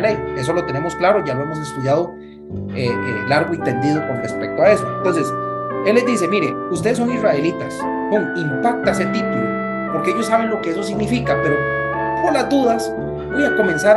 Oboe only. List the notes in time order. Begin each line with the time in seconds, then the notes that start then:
0.01 A4
2.86 B4
3.61 G5
3.96 E5
4.67 D5
5.71 C5
6.06 D5
7.08 C5
7.80 A5
8.16 F#5
8.83 E5
9.87 D5
10.21 E5
11.25 C#5
11.93 A5
12.28 G5
13.31 F#5